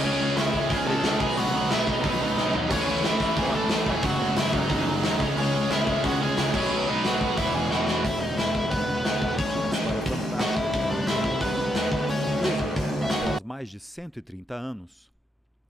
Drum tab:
CC |--------|--------|x-------|--------|
HH |--o-o-o-|o-o-o---|o-o-o-o-|o-o-o-o-|
SD |--o---o-|--o---o-|--o---o-|--o---o-|
FT |--------|-------o|--------|--------|
BD |---oo--o|---oo---|o--oo--o|o--oo--o|

CC |-------x|--------|--------|--------|
HH |o-o-o-o-|--o-o---|o-o-o-o-|o-o-o-o-|
SD |--o---o-|--o---oo|--o---o-|--o---o-|
FT |--------|--------|--------|--------|
BD |---oo--o|---oo---|o--oo--o|o--oo--o|

CC |--------|--------|
HH |o-o-o-o-|o-o-o-o-|
SD |--o---o-|--o---o-|
FT |--------|--------|
BD |o--oo--o|---oo--o|